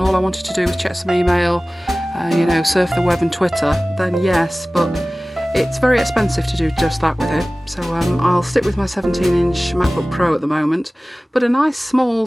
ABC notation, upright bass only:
X:1
M:4/4
L:1/8
Q:"Swing" 1/4=98
K:Gmix
V:1 name="Upright bass" clef=bass
D,,2 F,,2 E,,2 D,,2 | (3E,, D,, B,,, F,,2 G,,2 E,,2 | D,,2 C,,2 B,,,2 A,,,2 | G,,,2 B,,,2 (3C,, G,,, F,,, C,,2 |
C,, z6 z |]